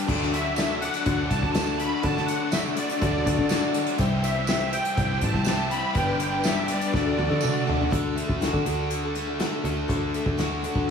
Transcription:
Already playing: D5 D6
0.06 D2 D3 F#3 A3 D4 F#4 A4 D5 F#5, kick, crash
0.20 D4 F#4 D5, snare
0.32 A3 D4 F#4 E5, closed hi-hat
0.44 D4 F#4 D5
0.56 D3 F#3 A3 D4 F#4 A4 D5, snare, closed hi-hat, tambourine
0.80 A3 D4 F#4 D5 F#5, closed hi-hat
0.94 closed hi-hat
1.05 D2 D3 F#3 A3 D4 F#4 A4 D5, kick, closed hi-hat
1.17 D4 F#4 D5
1.29 C2 A3 D4 F#4 D5 A5, kick, closed hi-hat
1.42 D2 D4 F#4 D5, kick
1.52 D3 F#3 A3 D4 F#4 A4 D5 A5, snare, closed hi-hat, tambourine
1.78 A3 D4 F#4 D5 B5, closed hi-hat
2.02 D3 F#3 A3 D4 F#4 A4 D5 A5, kick, closed hi-hat
2.16 D4 F#4 D5, snare
2.26 D4 F#4 F#5, closed hi-hat
2.30 A3
2.39 D4 F#4 D5
2.51 D3 F#3 A3 D4 F#4 A4 D5 E5, snare, closed hi-hat, tambourine
2.76 A3 D4 F#4 D5, closed hi-hat
2.88 D4 F#4 D5, closed hi-hat
2.99 D2 D3 F#3 A3 D4 F#4 A4 D5, kick, closed hi-hat
3.12 D4 F#4 D5
3.24 D2 A3 D4 F#4 D5, kick, closed hi-hat
3.38 D3 D4 F#4 D5, kick
3.49 D3 F#3 A3 D4 F#4 A4 D5, snare, closed hi-hat, tambourine
3.74 A3 D4 F#4 D5, closed hi-hat
3.86 closed hi-hat
3.98 C2 C3 E3 G3 C4 E4 G4 C5 E5 G5 E6, kick, closed hi-hat
4.12 G3 C4 E4 C5
4.22 G3 E4 G4 E5, closed hi-hat
4.37 G3 C4 E4 C5
4.47 C3 E3 G3 C4 E4 G4 C5 E5, snare, closed hi-hat, tambourine
4.71 G3 C4 E4 G4 C5 G5, closed hi-hat
4.85 closed hi-hat
4.95 C2 C3 E3 G3 E4 G4 C5 D5, kick, closed hi-hat
5.09 G3 C4 E4 C5
5.21 A1 G3 C4 E4 C5 A5, kick, closed hi-hat
5.33 C2 G3 C4 E4 C5, kick
5.45 C3 E3 G3 C4 E4 G4 C5 E5 A5, snare, closed hi-hat, tambourine
5.49 G4
5.70 G3 C4 E4 G4 C5 B5, closed hi-hat
5.93 G1 G2 D3 G3 B3 D4 G4 B4 D5 G5 D6, kick, closed hi-hat
6.08 D4 G4 B4
6.19 G3 B3 D4 G4 G5, closed hi-hat
6.32 D4 G4 B4
6.43 G3 B3 D4 G4 B4 D5 E5, snare, closed hi-hat, tambourine
6.68 G3 B3 D4 G4 B4 D5, closed hi-hat
6.81 closed hi-hat
6.93 D2 D3 A3 D4 F#4 A4 D5 F#5, kick, snare
7.04 D4 F#4 A4
7.17 D2 A3 D4 F#4 A4, high tom
7.30 D3 D4 F#4 A4, high tom
7.41 D3 A3 D4 F#4 A4 D5, mid tom, tambourine
7.65 A3 D4 F#4 A4, floor tom
7.70 A3
7.81 floor tom
7.90 D2 D3 A3 D4 F#4 A4, kick, closed hi-hat
8.15 A3 D4 F#4 A4, closed hi-hat
8.27 D2 D4 F#4 A4, kick
8.40 D3 A3 D4 F#4 A4, snare, closed hi-hat
8.53 D3, kick
8.65 D2 A3 D4 F#4 A4, closed hi-hat
8.90 D3, closed hi-hat
9.03 D4 F#4 A4
9.15 A3 D4 F#4 A4, closed hi-hat
9.27 D4 F#4 A4
9.39 D3 A3 D4 F#4 A4, snare, closed hi-hat
9.64 D2 A3 D4 F#4 A4, closed hi-hat
9.88 D2 D3 A3 D4 F#4 A4, kick, closed hi-hat
10.14 A3, closed hi-hat
10.25 D2 D4 F#4 A4, kick
10.37 D3 A3 D4 F#4 A4, snare, closed hi-hat
10.62 A3 D4 F#4 A4, closed hi-hat
10.75 D2, kick

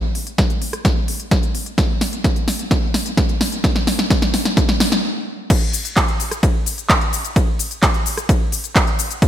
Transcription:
0.15 open hi-hat
0.27 closed hi-hat
0.38 kick, snare, closed hi-hat
0.50 closed hi-hat
0.62 open hi-hat
0.73 cross-stick, closed hi-hat
0.85 kick, snare, closed hi-hat
1.08 open hi-hat
1.20 closed hi-hat
1.31 kick, snare, closed hi-hat
1.43 closed hi-hat
1.55 open hi-hat
1.66 closed hi-hat
1.78 kick, snare, closed hi-hat
2.01 snare, open hi-hat
2.13 closed hi-hat
2.24 kick, snare, closed hi-hat
2.36 closed hi-hat
2.48 snare, open hi-hat
2.59 closed hi-hat
2.71 kick, snare, closed hi-hat
2.94 snare, open hi-hat
3.06 closed hi-hat
3.17 kick, snare, closed hi-hat
3.29 closed hi-hat
3.41 snare, open hi-hat
3.52 closed hi-hat
3.64 kick, snare, closed hi-hat
3.76 snare
3.87 snare, open hi-hat
3.99 snare, closed hi-hat
4.11 kick, snare, closed hi-hat
4.22 snare, closed hi-hat
4.34 snare, open hi-hat
4.45 snare, closed hi-hat
4.57 kick, snare, closed hi-hat
4.69 snare
4.80 snare, open hi-hat
4.92 snare, closed hi-hat
5.50 kick, closed hi-hat, crash, ride, shaker
5.73 open hi-hat, shaker
5.85 closed hi-hat, shaker
5.97 kick, clap, closed hi-hat, ride, shaker
6.08 closed hi-hat
6.20 open hi-hat, shaker
6.31 cross-stick, closed hi-hat, shaker
6.43 kick, closed hi-hat, ride, shaker
6.66 open hi-hat, shaker
6.78 closed hi-hat, shaker
6.90 kick, clap, closed hi-hat, ride, shaker
7.01 closed hi-hat
7.13 open hi-hat, shaker
7.24 closed hi-hat, shaker
7.36 kick, closed hi-hat, ride, shaker
7.59 open hi-hat, shaker
7.71 closed hi-hat, shaker
7.83 kick, clap, closed hi-hat, ride, shaker
7.94 closed hi-hat
8.06 open hi-hat, shaker
8.18 cross-stick, closed hi-hat, shaker
8.29 kick, closed hi-hat, ride, shaker
8.52 open hi-hat, shaker
8.64 closed hi-hat, shaker
8.76 kick, clap, closed hi-hat, ride, shaker
8.87 closed hi-hat
8.99 open hi-hat, shaker
9.11 closed hi-hat, shaker
9.22 kick, closed hi-hat, ride, shaker

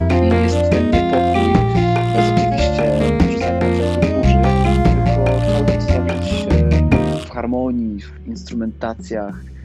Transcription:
Already playing: F2
0.09 F3 C4 F4 C5 F5, high bongo, short guiro, claves
0.30 F3 A#3 F4 A#4, high bongo, high conga, long guiro
0.51 D4 D5, high conga
0.72 G#3 D#4 G#4 D#5, high bongo, high conga, short guiro, claves
0.92 F2 F4 F5, high conga, short guiro
1.13 C4 C5, high bongo, high conga, long guiro
1.34 G#3 G4 G5, high conga, claves
1.54 A#1, high bongo, low bongo, high conga, short guiro
1.75 F4 F5, high conga, short guiro
1.96 high bongo, long guiro, claves
2.16 G#3 F4 G#4 F5, high bongo, high conga
2.37 high bongo, high conga, short guiro
2.51 C#4 C#5
2.58 D2 D4 F4 D5 F5, high bongo, short guiro
2.78 high bongo, high conga, long guiro, claves
2.99 G#3 A#3 G#4 A#4, high conga
3.20 F2, high bongo, low bongo, high conga, short guiro
3.40 C4 F4 C5 F5, high bongo, short guiro, claves
3.61 F3 A#3 F4 A#4, high bongo, high conga, long guiro
3.82 D4 D5, high conga
4.02 G#3 D#4 G#4 D#5, high bongo, high conga, short guiro, claves
4.23 C2 F4 F5, high conga, short guiro
4.43 C4 G4 C5 G5, high bongo, high conga, long guiro
4.64 G#3 F4 G#4 F5, high conga, claves
4.85 A#1, high bongo, low bongo, high conga, short guiro
5.06 D4 F4 D5 F5, high conga, short guiro
5.26 high bongo, high conga, long guiro, claves
5.47 G#3 G#4, high bongo, high conga
5.68 high bongo, high conga, short guiro
5.88 F2 F4 F5, high bongo, short guiro
6.09 high bongo, high conga, long guiro, claves
6.30 F2 G#3 G#4, high conga
6.50 D#2, high bongo, low bongo, high conga, short guiro
6.71 D#4 D#5, high bongo, high conga, short guiro, claves
6.91 D#2 D#3 A#3 C4 D#4 F4 G4 D#5, low bongo, low conga, long guiro, claves

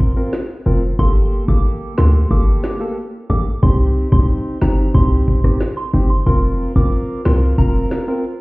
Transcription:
Already playing: C4 F4 A#4 C6
0.00 kick
0.16 C4 F4 A#4
0.33 snare
0.66 F1 C4 F4 A#4
0.99 G1 A#3 G4 A4 C6, kick
1.48 G1 A#3 G4 A4 D6, kick
1.98 D2 A#3 G4 A4 C6, snare
2.31 G1 A#3 G4 A4 D6, kick
2.64 snare
2.80 A#3 G4 A4
3.30 A1 A#3 G4 A4 D6, kick
3.62 C2 C4 D#4 G4 C6, kick
4.12 C2 C4 D#4 G4 C6, kick
4.61 G1 C4 D#4 G4 A#5, snare
4.94 C2 C4 D#4 G4 C6, kick
5.28 kick
5.44 C4 D#4 G4, kick, cross-stick
5.61 snare
5.77 C6
5.93 G1 C4 D#4 G4
6.10 C6
6.26 F1 C4 F4 A#4 C6, kick, closed hi-hat
6.76 F1 C4 F4 A#4 D6, kick
6.92 closed hi-hat
7.25 C2 C4 F4 A#4 C6, snare
7.58 F1 C4 F4 A#4 A#5, kick, closed hi-hat
7.91 snare
8.08 C4 F4 A#4
8.25 closed hi-hat

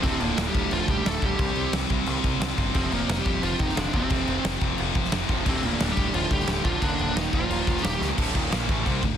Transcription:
0.02 D1 D2 A2 C3 D3 C4, kick, crash
0.20 D1 A#2 A#3, crash
0.37 D1, snare, crash
0.48 G3 G4
0.53 D1 D2 A2 D3, kick, crash
0.71 D1 F3 F4, crash
0.88 D1 G3 G4, kick, crash
1.05 D1 D2 A2 D3 A3 A4, snare, crash
1.20 D1 D2 A2 D3, kick, crash
1.25 G3 G4
1.39 C2 C3 G3 C4, kick, crash
1.56 C2, crash
1.73 C2, snare, crash
1.89 C2 C3 G3 C4, kick, crash
2.06 C2, crash
2.24 C2, kick, crash
2.40 C2 C3 G3 C4, snare, crash
2.57 G1 C3 G3 C4, kick, crash
2.73 F1 F2 C3 F3 C4, kick, crash
2.91 F1 A#2 A#3, crash
3.08 F1, snare, crash
3.17 G3 G4
3.24 F1 F2 C3 F3, kick, crash
3.41 F1 F3 F4, crash
3.58 F1 D#3 D#4, kick, crash
3.69 snare
3.75 F1 F2 C3 D3 F3 D4, snare, crash
3.93 F1 F2 C3 F3 C4, kick, crash
4.10 F1 F2 C3 F3, kick, crash
4.27 F1, crash
4.45 F1, snare, crash
4.60 F1 F2 C3 F3, kick, crash
4.78 F1, crash
4.95 F1, kick, crash
5.05 snare
5.11 F1 F2 C3 F3, snare, crash
5.28 F1 F2 C3 F3, kick, crash
5.44 D1 D2 A2 C3 D3, kick, crash
5.49 C4
5.63 D1 A#2 A#3, crash
5.80 D1, snare, crash
5.88 G3 G4
5.95 D1 D2 A2 D3, kick, crash
6.13 D1 F3 F4, crash
6.31 D1 G3 G4, kick, crash
6.40 snare
6.46 D1 D2 A2 D3, snare, crash
6.64 D1 A2 D3 F3 F4, kick, crash
6.68 D2
6.79 D#1 D#2 A#2 D3 D#3 D4, kick, crash
6.99 D#1, crash
7.14 D#1 D#3 D#4, snare, crash
7.30 D#1 D#2 A#2 D#3 F3, kick, crash
7.34 F4
7.49 D#1, crash
7.67 D#1, kick, crash
7.77 snare
7.82 D#1 D#2 A#2 D#3 G3 G4, snare, crash
7.99 C#2 D#2 A#2 D#3, snare
8.16 D1 D2 A2 D3, kick, crash
8.28 snare
8.33 D#1 D#2 A#2 D#3, kick, crash
8.50 A#1 A#2 F3 A#3, snare, crash
8.68 A1 A2 E3 A3, kick, crash
8.85 C2 C3 G3 C4, kick, crash
9.02 D1 D2 A2, kick, crash

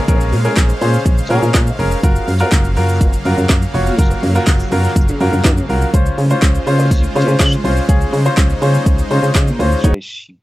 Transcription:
Already playing: C#3 G#3 F5, downlifter
0.08 A#1 C#4 G#4 A#4 C5, kick, closed hi-hat, shaker
0.20 shaker
0.33 A#2, open hi-hat, shaker
0.45 C#4 G#4 A#4, shaker
0.56 A#1, kick, snare, clap, closed hi-hat, shaker
0.69 shaker
0.81 A#2 C#4 G#4 C5, open hi-hat, shaker
0.94 shaker
1.06 A#1, kick, closed hi-hat, shaker
1.18 shaker
1.30 A#2 C#4 G#4 A#4, open hi-hat, shaker
1.43 A#2, shaker
1.54 A#2, kick, snare, clap, closed hi-hat, shaker
1.67 shaker
1.79 F1 C#4 G#4 A#4, open hi-hat, shaker
1.91 shaker
2.03 F#1 F#3 A#3 F4 F#4 A#4, kick, closed hi-hat, shaker
2.16 shaker
2.28 F#2, open hi-hat, shaker
2.40 F4 F#4 A#4, shaker
2.51 F#1, kick, snare, clap, closed hi-hat, shaker
2.64 shaker
2.76 F#2 F4 F#4 A#4, open hi-hat, shaker
2.89 shaker
3.01 F#1, kick, closed hi-hat, shaker
3.13 shaker
3.25 F#2 F4 F#4 A#4, open hi-hat, shaker
3.38 F#2, shaker
3.49 F#2, kick, snare, clap, closed hi-hat, shaker
3.62 shaker
3.74 F1 F4 F#4 C#5, open hi-hat, shaker
3.86 shaker
3.98 F#1 F4 F#4 A#4, kick, closed hi-hat, shaker
4.11 shaker
4.23 F#2, open hi-hat, shaker
4.35 F4 F#4 A#4, shaker
4.47 F#1, kick, snare, clap, closed hi-hat, shaker
4.60 shaker
4.72 F#2 F4 F#4 A#4, open hi-hat, shaker
4.84 shaker
4.96 F#1, kick, closed hi-hat, shaker
5.08 shaker
5.20 F#2 F4 F#4 A#4, open hi-hat, shaker
5.33 F#2, shaker
5.44 F#2, kick, snare, clap, closed hi-hat, shaker
5.57 shaker
5.69 C2 F4 F#4 A#4, open hi-hat, shaker
5.82 shaker
5.94 C#2 G#3 C#4 F4 C5, kick, closed hi-hat, shaker
6.06 shaker
6.18 C#3, open hi-hat, shaker
6.30 C#4 F4 C5, shaker
6.42 C#2, kick, snare, clap, closed hi-hat, shaker
6.55 shaker
6.67 C#3 C#4 F4 C5, open hi-hat, shaker
6.79 shaker
6.91 C#2, kick, closed hi-hat, shaker
7.03 shaker
7.16 C#3 C#4 F4 C5, open hi-hat, shaker
7.28 C#3, shaker
7.39 C#3, kick, snare, clap, closed hi-hat, shaker
7.52 shaker
7.64 C2 C#4 F4 C5, open hi-hat, shaker
7.77 shaker
7.89 C#2 C#4 D#4 F4 G#4, kick, closed hi-hat, shaker
8.01 shaker
8.13 C#3, open hi-hat, shaker
8.25 C#4 F4 C5, shaker
8.37 C#2, kick, snare, clap, closed hi-hat, shaker
8.50 shaker
8.62 C#3 C#4 F4 C5, open hi-hat, shaker
8.74 shaker
8.86 C#2, kick, closed hi-hat, shaker
8.98 shaker
9.10 C#3 C#4 F4 C5, open hi-hat, shaker
9.23 C#3, shaker
9.35 C#3, kick, snare, clap, closed hi-hat, shaker
9.48 shaker
9.59 D2 C#4 F4 C5, open hi-hat, shaker
9.72 shaker
9.84 D#2 D#3 F#3 A#3 C#4 D#4 F#4 C#5, kick, closed hi-hat, shaker

